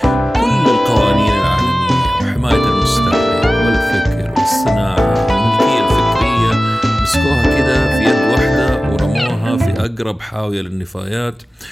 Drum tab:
HH |x-x-x-x-x-x-x-x-|x-x-x-x-x-x-x-x-|x-x-x-o-x-x-x-x-|x-x-x-o-x-x-----|
SD |----o-------o---|----o----o--o---|-o--o-------o---|----o-----------|
T1 |----------------|----------------|----------------|------------o---|
T2 |----------------|----------------|----------------|--------------o-|
FT |----------------|----------------|----------------|---------------o|
BD |o-o---o-o----o--|o-o---o-o-o-----|o-o---o-o----o--|o-o---o-o-o-----|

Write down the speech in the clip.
كل القوانين العالمية وحماية المستهلك والفكر والصناعة والملكية الفكرية مسكوها كده في يد واحدة ورموها في أقرب حاوية للنفايات